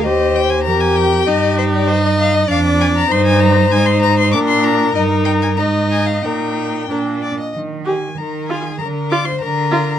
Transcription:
X:1
M:2/4
L:1/16
Q:1/4=98
K:Eb
V:1 name="Violin"
e2 g a b a g2 | e2 c d c e f e | f2 a b c' a b2 | a c' b c' d' c' b2 |
e2 g a b2 a f | g6 z2 | z2 a2 b2 a2 | b2 d' c' b4 |]
V:2 name="Violin"
c4 B4 | G4 e4 | d4 c4- | c4 B4- |
B4 e4 | B4 B2 d e | z2 A2 B2 A2 | B2 d c B4 |]
V:3 name="Viola"
G4 G4 | E8 | D4 E4 | E4 D4 |
E4 E4 | E4 D2 z2 | z2 G z3 F z | z2 F z3 F z |]
V:4 name="Cello" clef=bass
E,,4 F,,4 | G,,8 | F,,4 G,,4 | A,,4 B,,4 |
G,,4 A,,4 | B,,4 B,,2 z2 | E,4 E,4 | D,4 D,4 |]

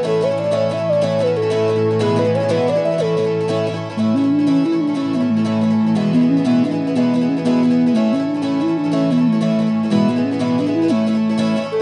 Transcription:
X:1
M:6/8
L:1/16
Q:3/8=122
K:A
V:1 name="Soft synth lead"
A2 c2 d2 c2 e2 d2 | c2 B2 A2 A6 | G2 B2 c2 B2 d2 e2 | A8 z4 |
A,2 C2 D2 C2 E2 D2 | C2 B,2 A,2 A,6 | G,2 B,2 C3/2 C/2 B,2 D2 C2 | B,2 B,2 C2 B,6 |
A,2 C2 D2 C2 E2 D2 | C2 B,2 A,2 A,6 | G,2 B,2 C2 B,2 D2 E2 | A,8 z2 A2 |]
V:2 name="Bouzouki"
A,2 C2 D3/2 D/2 C2 E4 | C2 B,2 A,2 A,6 | G,2 B,2 C2 B,2 D2 E2 | A,8 z4 |
z12 | z12 | z12 | z12 |
z12 | z12 | z12 | z8 z2 A,2 |]
V:3 name="Twelve-string acoustic guitar"
[A,,E,A,CE]2 [E,A,CE] [A,CE]2 [A,CE] [A,,E,A,CE]2 [E,A,CE] [A,CE]2 [A,CE] | [A,,E,A,CE]2 [E,A,CE] [A,CE]2 [A,CE] [A,,E,A,CE]2 [E,A,CE] [A,CE]2 [A,CE] | [E,,B,,E,G,B,E]2 [E,G,B,E] [E,G,B,E]2 [E,G,B,E] [E,,B,,E,G,B,E]2 [E,G,B,E] [E,G,B,E]2 [E,G,B,E] | [A,,E,A,CE]2 [E,A,CE] [A,CE]2 [A,CE] [A,,E,A,CE]2 [E,A,CE] [A,CE]2 [A,CE] |
[A,,E,A,CE]2 [E,A,CE] [A,CE]2 [A,CE] [A,,E,A,CE]2 [E,A,CE] [A,CE]2 [A,CE] | [A,,E,A,CE]2 [E,A,CE] [A,CE]2 [A,CE] [A,,E,A,CE]2 [E,A,CE] [A,CE]2 [A,CE] | [E,,B,,E,G,B,E]2 [E,G,B,E] [E,G,B,E]2 [E,G,B,E] [E,,B,,E,G,B,E]2 [E,G,B,E] [E,G,B,E]2 [E,G,B,E] | [E,,B,,E,G,B,E]2 [E,G,B,E] [E,G,B,E]2 [E,G,B,E] [E,,B,,E,G,B,E]2 [E,G,B,E] [E,G,B,E]2 [E,G,B,E] |
[A,,E,A,CE]2 [E,A,CE] [A,CE]2 [A,CE] [A,,E,A,CE]2 [E,A,CE] [A,CE]2 [A,CE] | [A,,E,A,CE]2 [E,A,CE] [A,CE]2 [A,CE] [A,,E,A,CE]2 [E,A,CE] [A,CE]2 [A,CE] | [E,,B,,E,G,B,E]2 [E,G,B,E] [E,G,B,E]2 [E,G,B,E] [E,,B,,E,G,B,E]2 [E,G,B,E] [E,G,B,E]2 [E,G,B,E] | [A,,E,A,CE]2 [E,A,CE] [A,CE]2 [A,CE] [A,,E,A,CE]2 [E,A,CE] [A,CE]2 z |]
V:4 name="String section" clef=bass
[A,,E,]12- | [A,,E,]12- | [A,,E,]12- | [A,,E,]12 |
[A,,E,]12- | [A,,E,]12- | [A,,E,]12- | [A,,E,]12 |
[A,,E,]12- | [A,,E,]12- | [A,,E,]12- | [A,,E,]12 |]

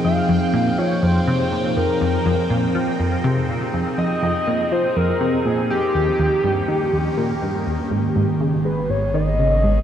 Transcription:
X:1
M:4/4
L:1/8
Q:1/4=122
K:Fm
V:1 name="Synth texture"
g8- | g8- | g8- | g8 |
[K:G#m] z8 |]
V:2 name="Analog synth lead"
f3 d c3 B- | B3 z4 z | e3 c B2 A G- | G6- G z |
[K:G#m] z3 B c d3 |]
V:3 name="Ambient pad"
[F,CEA]8- | [F,CEA]8- | [F,CEA]8 | [E,B,DG]8 |
[K:G#m] [D,G,B,G]8 |]
V:4 name="Synth arpeggio sound" clef=bass
F,, F,, B,, F, F,, C, B,, F,, | F,, F,, B,, F, F,, C, B,, F,, | F,, F,, B,, F, F,, C, B,, F,, | E,, E,, G,, E, E,, B,, G,, E,, |
[K:G#m] G,, G,, C, G, G,, D, C, G,, |]
V:5 name="Analog synth bass" clef=bass
z8 | z8 | z8 | z8 |
[K:G#m] G,,,8 |]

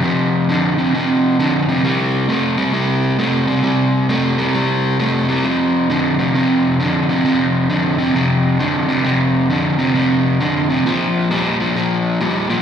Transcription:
X:1
M:4/4
L:1/8
Q:"Swing" 1/4=133
K:F
V:1 name="Overdriven electric guitar" clef=bass
[F,,C,]2 [F,,D,] [F,,C,] [F,,C,]2 [F,,D,] [F,,C,] | [C,G,]2 [C,A,] [C,G,] [C,G,]2 [C,A,] [C,G,] | [C,G,]2 [C,A,] [C,G,] [C,G,]2 [C,A,] [C,G,] | [F,,C,]2 [F,,D,] [F,,C,] [F,,C,]2 [F,,D,] [F,,C,] |
[F,,C,]2 [F,,D,] [F,,C,] [F,,C,]2 [F,,D,] [F,,C,] | [F,,C,]2 [F,,D,] [F,,C,] [F,,C,]2 [F,,D,] [F,,C,] | [B,,F,]2 [B,,G,] [B,,F,] [B,,F,]2 [B,,G,] [B,,F,] |]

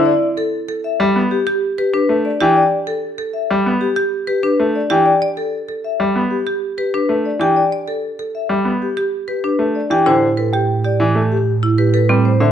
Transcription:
X:1
M:4/4
L:1/16
Q:1/4=96
K:Gmix
V:1 name="Celesta"
z16 | z16 | z16 | z16 |
z3 g z12 |]
V:2 name="Vibraphone"
d z A z2 e z2 G z2 G B z d g | d z A z2 e z2 G z2 G B z d g | d z A z2 e z2 G z2 G B z d g | d z A z2 e z2 G z2 G B z d g |
c z A z2 d z2 G z2 G B z c e |]
V:3 name="Marimba"
z2 A z A z4 G z B D z2 G | z2 A z A z4 G z B D z2 G | z d A z A z4 G z B D z2 G | z d A z A z4 G z B D z2 G |
E z B G z G z4 E B A C z2 |]
V:4 name="Grand piano" clef=bass
z6 G, B, z4 z A, z E, | z6 G, B, z4 z A, z E, | z6 G, B, z4 z A, z E, | z6 G, B, z4 z A, z E, |
D, z4 z E, A, z4 z G, z D, |]
V:5 name="Double bass" clef=bass
z16 | z16 | z16 | z16 |
A,,16 |]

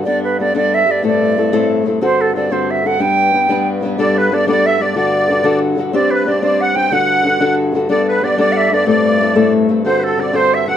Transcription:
X:1
M:6/8
L:1/16
Q:3/8=123
K:G
V:1 name="Accordion"
z12 | z12 | z12 | z12 |
d2 B2 d2 d2 e2 d2 | d8 z4 | d2 B2 d2 d2 f2 g2 | f8 z4 |
d2 B2 d2 d4 d2 | d6 d2 z4 | c2 A2 d2 c2 e2 f2 |]
V:2 name="Flute"
d2 B2 d2 d2 e2 d2 | d8 z4 | c2 A2 d2 c2 e2 f2 | g8 z4 |
d2 B2 d2 d2 e3/2 e/2 d2 | d8 z4 | d2 B2 d2 d2 f2 g2 | f8 z4 |
d2 B2 d2 d3/2 f/2 e2 d2 | d8 z4 | c3/2 B/2 A2 d2 c2 e2 f2 |]
V:3 name="Steel-string acoustic guitar"
[G,B,DA]4 [G,B,DA]2 [G,B,DA]4 [G,B,DA]2 | [A,,A,CEA]4 [A,CEA]2 [A,,A,CEA]4 [A,CEA]2 | [D,CFA]4 [D,CFA]2 [D,CFA]4 [D,CFA]2 | [G,B,DB]4 [G,B,DB]2 [G,B,DB]4 [G,B,DB]2 |
[G,B,DA]4 [G,B,DA]2 [G,B,DA]4 [G,B,DA]2 | [D,DFA]4 [D,DFA]2 [D,DFA]4 [D,DFA]2 | [CDGc]4 [CDGc]2 [CDGc]4 [CDGc]2 | [D,DFA]4 [D,DFA]2 [D,DFA]4 [D,DFA]2 |
[G,B,DA]4 [G,B,DA]2 [G,B,DA]4 [G,B,DA]2 | [A,,A,CEA]4 [A,CEA]2 [A,,A,CEA]4 [A,CEA]2 | [D,CFA]4 [D,CFA]2 [D,CFA]4 [D,CFA]2 |]
V:4 name="Harmonium" clef=bass
G,,12- | G,,12- | G,,12- | G,,12 |
G,,12- | G,,12- | G,,12- | G,,12 |
G,,12- | G,,12- | G,,12 |]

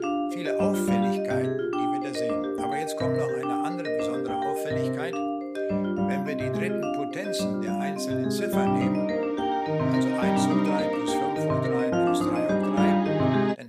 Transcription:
X:1
M:3/4
L:1/16
Q:1/4=106
K:Cm
V:1 name="Vibraphone"
f z c e c z f G e z A z | g z c e c z g G e z B z | g z c e c z g G e z B z | f z c e c z f G e z A e |
f z c e c z f G e z A e | g z c e c z g G e z B e | g z c e c z g G e z B e | f z c e c z f G e z A e |]
V:2 name="Marimba"
D z2 G D F z G z G z F | D z2 B D G z B z B z G | D z2 B D G z B z B z G | D z2 G D F z G C G z F |
D z2 G D F z G C G z F | G D E z B D G z B C B z | G D E z B D G z B C B z | F D E z G D F z G C G z |]
V:3 name="String section"
z12 | z12 | z12 | z12 |
z12 | [EB]12- | [EB]8- [EB]3 z | [EA]12 |]
V:4 name="Grand piano" clef=bass
z4 G, z G, z2 C, z2 | z4 B, z B, z2 C, C z | z4 B, z B, z2 C, C z | z4 G, z G, z2 C, A, z |
z4 G, z G, z2 C, A, z | G, C, G, z B, z B, z E, C, C z | G, C, G, z B, z B, z E, C, C z | F, z F, z G, z G, z E, C, A, z |]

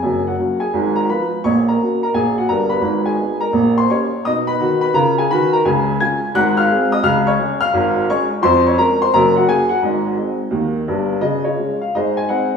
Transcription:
X:1
M:4/4
L:1/8
Q:"Swing" 1/4=172
K:G#dor
V:1 name="Grand piano"
[_A_a] [Ff]2 [Gg]2 [^A^a] [_c_c']2 | [cc'] [Aa]2 [Aa] [Gg] [Ff] [Aa] [Bb]- | [Bb] [Gg]2 [Aa]2 [^B^b] [_d_d']2 | [dd'] [Bb]2 [Bb] [Aa] [Gg] [Bb] [Aa] |
[K:Db] [Aa]2 [aa']2 [gg'] [ff']2 [ee'] | [ff'] [dd']2 [ff']3 [dd'] z | [cc'] [dd'] [Bb] [cc'] [Bb] [Gg] [Aa] [Gg] | [Ee]6 z2 |
[Ae] [FAd]2 f [Ace] a [ceg]2 |]
V:2 name="Grand piano" clef=bass
[F,,,F,,]2 [F,A,C]2 [_A,,,_A,,]2 [=F,_C=F]2 | [A,,,A,,]2 [A,CF]2 [A,,,A,,]2 [=G,,,=G,,]2 | [G,,,G,,]2 [B,DG]2 [_B,,,_B,,]2 [_B,_D=G]2 | [B,,D]2 [D,F]2 [C,E]2 [D,F]2 |
[K:Db] [D,,D,]2 [A,DF]2 [A,,,A,,]2 [A,CA]2 | [D,,D,]2 [A,DA]2 [A,,,A,,]2 [A,DA]2 | [F,,F,]2 [A,DA]2 [G,,,G,,]2 [B,DG]2 | [A,,,A,,]2 [A,CE]2 [E,,E,]2 [=G,,,=G,,]2 |
D,2 [A,DF]2 A,,2 [A,CE]2 |]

